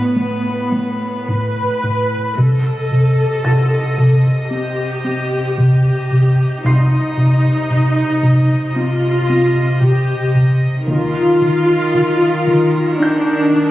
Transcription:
0.00 2.14 A2 soft
0.00 1.28 B3 soft
0.00 2.14 B4 soft
0.00 1.80 A6 soft
0.16 0.50 A3 soft
0.72 1.06 A3 soft
1.27 1.61 A2 medium
1.27 2.37 B4 soft
1.84 2.16 A2 soft
2.37 3.42 C2 soft
2.37 6.61 C3 soft
2.37 2.71 C3 medium
2.37 4.51 A4 soft
2.37 6.61 D#5 soft
2.91 3.24 C3 soft
3.44 3.77 C3 soft
3.44 6.60 A5 soft
3.44 6.61 A6 soft
3.98 4.30 C3 medium
4.51 4.83 C4 soft
4.51 5.56 G4 soft
5.05 5.37 C4 soft
5.57 5.90 C3 medium
5.57 6.62 G4 soft
6.11 6.43 C3 soft
6.64 7.67 C2 soft
6.64 10.85 C3 soft
6.64 6.96 C3 medium
6.64 8.77 D#4 soft
6.64 10.84 D#5 soft
6.64 9.80 C6 soft
6.64 9.80 C7 soft
7.17 7.49 C3 soft
7.70 8.03 C3 soft
8.23 8.55 C3 medium
8.76 9.08 C4 soft
8.76 9.83 F4 medium
9.30 9.62 C4 soft
9.81 10.14 C3 medium
9.81 10.35 G4 medium
10.35 10.67 C3 soft
10.88 11.91 D#2 soft
10.88 11.20 D#3 medium
10.88 13.71 D#3 medium
10.88 12.96 F4 medium
10.88 13.71 A#4 soft
11.42 11.74 D#3 medium
11.95 12.26 D#3 soft
12.47 12.79 D#3 medium
13.00 13.71 D4 medium
13.00 13.32 D#4 soft
13.00 13.71 G6 soft
13.53 13.71 D#4 soft

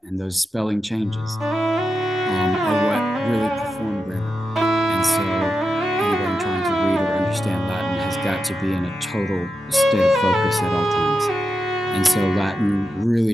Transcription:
1.01 4.10 A2 soft
1.41 1.53 D4 medium
1.52 1.80 E4 medium
1.78 2.56 D3 soft
1.78 2.57 F#4 medium
2.55 4.88 D3 soft
2.55 2.96 D4 medium
2.94 3.17 B3 medium
3.16 3.94 C#4 medium
3.33 6.43 D2 soft
4.10 7.21 A2 medium
4.56 5.43 E4 medium
4.88 5.66 D3 soft
5.42 5.64 D4 medium
5.62 5.83 E4 medium
5.66 7.99 D3 medium
5.82 6.01 F#4 medium
5.99 6.14 G#4 medium
6.13 6.28 F#4 medium
6.27 6.42 E4 medium
6.40 9.53 D2 soft
6.40 6.59 F#4 medium
6.57 6.72 F4 medium
6.72 6.98 E4 medium
6.97 7.36 D4 medium
7.21 10.30 A2 soft
7.35 8.91 C#4 medium
7.99 8.76 D3 soft
8.76 11.08 D3 soft
9.54 12.62 D2 soft
9.74 9.96 C#5 medium
9.97 10.17 C#5 medium
10.15 10.35 B4 medium
10.30 13.04 A2 soft
10.30 10.61 A4 medium
10.60 11.31 G#4 medium
11.08 11.86 D3 soft
11.29 12.92 F#4 medium
11.86 13.04 D3 medium
12.63 13.04 D2 soft

